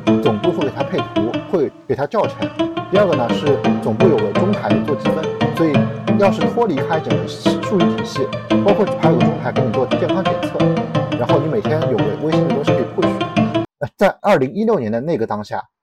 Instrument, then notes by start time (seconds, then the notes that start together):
harpsichord
0.07 A2 E4 A4
0.26 F4
0.44 E4
0.62 D4
0.81 C#4
0.99 F4
1.16 E4
1.34 D4
2.24 C#4
2.42 D4
2.59 E4
2.77 F4
2.95 F2 F4 D5
3.13 D4 C5
3.30 G2 A#4
3.47 C4 A4
3.64 A2 A#3 G4
4.01 C3 A3 A4
4.19 A#4
4.35 A#2 G3 C5
4.53 D5
4.70 A2 D4 E5
4.88 C5
5.05 G2 C4 A#4
5.24 A4
5.41 D3 A#3 A#4
5.57 C5
5.75 C#3 A3 C#5
6.08 A2 G3
6.25 A3
6.41 G2 A#3 A#4
6.77 C#4 A4
6.93 G4
7.10 F2 D4 A4
7.46 G2 E4 A#4
7.63 C5
7.80 A2 F4 A4
7.99 A#4
8.16 C5
8.33 D5
8.51 A2 E4 C5
8.68 F3 D4
8.87 C4
9.03 E3 A#3
9.21 D3 A3 F5
9.56 C3 A#3
9.74 C4
9.91 A#2 D4 D5
10.09 E4
10.26 F3 F4 C5
10.43 D4
10.60 E3 C4 D5
10.77 A#3
10.95 D3 C4
11.12 D4
11.29 C3 E4 C5
11.65 A#2
11.82 C3
11.98 D3 D4 A#4
12.32 E3 C4
12.50 A#3
12.67 F3 D4 A4
13.02 G3 E4 C5
13.21 F4
13.37 A3 D4 F5
13.55 E4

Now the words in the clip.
总部会给它配图，会给它教程；第二个呢是总部有个中台做积分，所以要是脱离开整个数数据体系，包括还有个中台给你做健康检测，然后你每天有个微信的东西可以 push。呃，在二零一六年的那个当下，